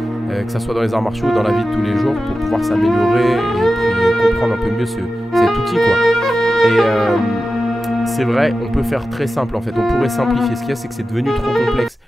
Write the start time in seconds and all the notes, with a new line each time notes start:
Already playing: A#2 D#4
1.22 F4
1.46 F4
1.66 D#4
2.18 C#4
2.39 D#4
2.53 A#2
2.76 F4
3.39 G#4
3.51 A#4
5.33 F4
5.47 G#4
5.76 A#4
6.24 C#5
6.30 A#4
6.66 A#2
6.79 G#4
7.08 F4
7.20 A#3
9.73 F4
10.02 A#3
10.77 A#2
11.26 G#4
11.42 G#4
11.55 A#4
11.68 G#4
11.79 A#4